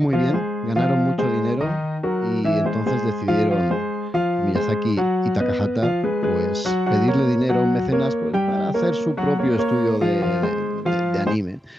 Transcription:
0.13 0.31 F3 medium
0.13 0.31 F4 medium
0.13 0.31 F5 medium
0.33 0.68 G#3 medium
0.33 0.69 G#4 medium
0.33 0.69 C5 medium
0.76 1.11 F3 medium
0.76 1.11 F4 medium
0.76 1.11 F5 medium
1.18 1.53 G#3 medium
1.18 1.53 G#4 medium
1.18 1.53 C5 medium
1.61 1.95 D#3 medium
1.61 1.95 D#4 medium
1.61 1.95 D#5 medium
2.03 2.38 F#3 medium
2.03 2.38 F#4 medium
2.03 2.38 A#4 medium
2.44 2.62 E3 medium
2.44 2.62 E4 medium
2.44 2.62 E5 medium
2.65 2.83 G#3 medium
2.65 2.83 G#4 medium
2.65 2.83 C5 medium
2.86 3.21 G#3 medium
2.86 3.21 G#4 medium
2.86 3.21 C5 medium
3.28 3.46 F3 medium
3.28 3.46 F4 medium
3.28 3.46 F5 medium
3.51 3.68 F3 medium
3.51 3.68 F4 medium
3.51 3.68 F5 medium
3.70 4.05 G#3 medium
3.70 4.05 G#4 medium
3.70 4.06 C5 medium
4.14 4.48 F3 medium
4.14 4.48 F4 medium
4.14 4.49 F5 medium
4.55 4.90 G#3 medium
4.55 4.90 G#4 medium
4.55 4.90 C5 medium
4.97 5.32 F#3 medium
4.97 5.32 F#4 medium
4.97 5.32 F#5 medium
5.40 5.74 B3 medium
5.40 5.75 B4 medium
5.40 5.74 D#5 medium
5.82 5.99 F3 medium
5.82 5.99 F4 medium
5.82 5.99 F5 medium
6.03 6.20 G#3 medium
6.03 6.20 G#4 medium
6.03 6.21 B4 medium
6.23 6.58 G#3 medium
6.23 6.58 G#4 medium
6.23 6.58 B4 medium
6.65 6.82 F#3 medium
6.65 6.83 F#4 medium
6.65 6.83 F#5 medium
6.86 7.04 F#3 medium
6.86 7.04 F#4 medium
6.86 7.04 F#5 medium
7.07 7.42 A#3 medium
7.07 7.42 A#4 medium
7.07 7.42 C#5 medium
7.49 7.84 F#3 medium
7.49 7.84 F#4 medium
7.49 7.84 F#5 medium
7.92 8.27 A#3 medium
7.92 8.27 A#4 medium
7.92 8.27 C#5 medium
8.33 8.68 G3 medium
8.33 8.68 G4 medium
8.33 8.68 G5 medium
8.74 9.09 A#3 medium
8.74 9.09 A#4 medium
8.74 9.10 C#5 medium
9.17 9.35 F#3 medium
9.17 9.35 F#4 medium
9.17 9.35 F#5 medium
9.39 9.56 A#3 medium
9.39 9.56 A#4 medium
9.39 9.56 C#5 medium
9.58 9.93 A#3 medium
9.58 9.94 A#4 medium
9.58 9.94 C#5 medium
10.01 10.18 F3 medium
10.01 10.19 F4 medium
10.01 10.19 F5 medium
10.22 10.39 F3 medium
10.22 10.40 F4 medium
10.22 10.40 F5 medium
10.43 10.78 G#3 medium
10.43 10.78 G#4 medium
10.43 10.78 C5 medium
10.85 11.20 F3 medium
10.85 11.20 F4 medium
10.85 11.20 F5 medium
11.26 11.37 G#3 medium
11.26 11.37 G#4 medium
11.26 11.37 C5 medium

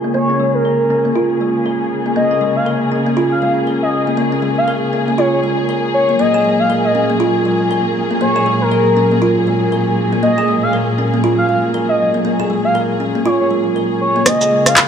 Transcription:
0.00 6.16 C#3 medium
0.00 14.22 A#3 medium
0.00 14.22 G#4 medium
0.04 0.13 A#3 medium
0.14 0.22 A#3 medium
0.14 0.51 C#5 medium
0.29 0.35 C#4 medium
0.40 0.54 G#3 medium
0.54 1.24 A#4 medium
0.65 0.79 A#4 medium
0.90 1.04 C#4 medium
1.05 1.14 A#3 medium
1.15 1.23 F4 medium
1.41 1.55 G#3 medium
1.66 1.80 A#4 medium
2.06 2.15 A#3 medium
2.16 2.24 A#3 medium
2.16 2.53 D#5 medium
2.31 2.37 C#4 medium
2.41 2.55 G#3 medium
2.56 2.68 F5 medium
2.66 2.81 A#4 medium
2.92 3.05 C#4 medium
3.07 3.16 A#3 medium
3.17 3.25 F4 medium
3.32 3.38 F5 medium
3.42 3.56 G#3 medium
3.42 3.52 F5 medium
3.67 3.81 A#4 medium
3.83 3.89 D#5 medium
3.92 4.02 D#5 medium
4.07 4.16 A#3 medium
4.17 4.26 A#3 medium
4.32 4.38 C#4 medium
4.42 4.57 G#3 medium
4.58 4.70 F5 medium
4.68 4.82 A#4 medium
4.93 5.07 C#4 medium
5.08 5.17 A#3 medium
5.18 5.26 F4 medium
5.18 5.28 C#5 medium
5.33 5.40 C#5 medium
5.44 5.58 G#3 medium
5.69 5.83 A#4 medium
5.94 6.19 C#5 medium
6.09 6.18 A#3 medium
6.19 14.22 A#2 medium
6.19 14.22 F#3 medium
6.19 6.27 A#3 medium
6.19 6.57 D#5 medium
6.34 6.40 G#4 medium
6.45 6.59 G#3 medium
6.59 6.72 F5 medium
6.70 6.84 A#4 medium
6.85 6.91 D#5 medium
6.95 7.08 C#4 medium
6.95 7.05 D#5 medium
7.10 7.19 A#3 medium
7.20 7.28 F4 medium
7.45 7.60 G#3 medium
7.71 7.85 A#4 medium
8.11 8.20 A#3 medium
8.21 8.29 A#3 medium
8.21 8.58 C#5 medium
8.36 8.42 G#4 medium
8.46 8.60 G#3 medium
8.61 9.31 A#4 loud
8.71 8.86 A#4 medium
8.97 9.10 C#4 medium
9.12 9.21 A#3 medium
9.22 9.30 F4 loud
9.47 9.61 G#3 medium
9.72 9.86 A#4 medium
10.13 10.22 A#3 medium
10.23 10.31 A#3 loud
10.23 10.60 D#5 medium
10.38 10.43 G#4 loud
10.48 10.62 G#3 medium
10.63 10.75 F5 medium
10.73 10.87 A#4 medium
10.98 11.12 C#4 medium
11.14 11.23 A#3 medium
11.24 11.32 F4 medium
11.38 11.45 F5 medium
11.49 11.63 G#3 medium
11.49 11.58 F5 medium
11.74 11.88 A#4 medium
11.89 11.96 D#5 medium
11.99 12.09 D#5 medium
12.14 12.24 A#3 medium
12.25 12.33 A#3 loud
12.40 12.45 G#4 loud
12.50 12.64 G#3 medium
12.65 12.77 F5 medium
12.75 12.89 A#4 medium
13.00 13.14 C#4 medium
13.15 13.24 A#3 medium
13.26 13.34 F4 loud
13.26 13.35 C#5 medium
13.40 13.47 C#5 medium
13.51 13.65 G#3 medium
13.76 13.90 A#4 medium
14.01 14.26 C#5 medium
14.16 14.25 A#3 medium
14.26 14.87 C#3 medium
14.26 14.87 A#3 medium
14.26 14.34 A#3 medium
14.26 14.87 G#4 medium
14.26 14.63 D#5 medium
14.26 kick loud
14.26 cross-stick medium
14.26 closed hi-hat medium
14.26 shaker medium
14.41 14.47 G#4 loud
14.41 shaker soft
14.51 14.66 G#3 medium
14.66 14.79 F5 medium
14.66 cross-stick medium
14.66 closed hi-hat soft
14.66 shaker medium
14.76 14.87 A#4 medium
14.76 kick loud
14.76 clap medium
14.76 closed hi-hat medium
14.76 shaker medium

